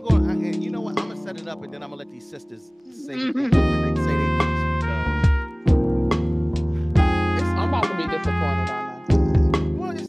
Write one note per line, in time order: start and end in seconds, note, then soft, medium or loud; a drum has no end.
0.00 0.12 C5 medium
0.10 0.69 F3 medium
0.10 0.70 G#3 soft
0.10 0.70 D#4 medium
0.10 kick loud
0.10 closed hi-hat medium
0.53 closed hi-hat medium
0.97 cross-stick medium
0.97 closed hi-hat medium
1.38 closed hi-hat soft
3.52 5.02 D#2 loud
3.52 4.69 F3 medium
3.52 4.69 A#3 medium
3.52 4.70 C4 medium
3.52 4.70 D#4 medium
3.52 3.92 D#5 loud
3.52 kick loud
3.52 closed hi-hat medium
3.56 4.71 G4 medium
3.96 4.78 C5 medium
3.96 closed hi-hat medium
4.40 cross-stick loud
4.40 closed hi-hat loud
4.81 5.46 A#4 medium
4.81 closed hi-hat medium
5.06 5.23 D2 loud
5.24 kick loud
5.24 closed hi-hat medium
5.66 6.06 C2 loud
5.66 6.52 F3 medium
5.66 6.52 A#3 medium
5.66 6.53 C4 medium
5.66 6.53 D#4 medium
5.66 kick loud
5.66 closed hi-hat medium
5.70 6.54 A#4 medium
6.10 6.49 D#2 medium
6.10 cross-stick loud
6.10 closed hi-hat medium
6.53 6.92 D#2 medium
6.53 closed hi-hat medium
6.95 7.77 F2 loud
6.95 8.11 F3 medium
6.95 8.12 G#3 medium
6.95 8.12 C4 medium
6.95 8.13 D#4 medium
6.95 7.35 G#4 loud
6.95 8.13 G5 medium
6.95 kick loud
6.95 closed hi-hat medium
7.39 7.78 F4 medium
7.39 closed hi-hat medium
7.82 8.04 F4 medium
7.82 cross-stick loud
7.82 closed hi-hat medium
8.07 8.23 G4 medium
8.07 muted fingered electric bass stroke soft
8.23 8.63 F2 medium
8.23 8.88 G#4 medium
8.23 closed hi-hat medium
8.67 closed hi-hat medium
9.08 9.74 D#2 medium
9.08 9.95 F3 medium
9.08 9.95 G#3 medium
9.08 9.96 C4 medium
9.08 9.96 D#4 medium
9.08 kick loud
9.08 closed hi-hat medium
9.13 9.97 G4 medium
9.35 kick loud
9.54 cross-stick loud
9.54 closed hi-hat medium
9.99 closed hi-hat medium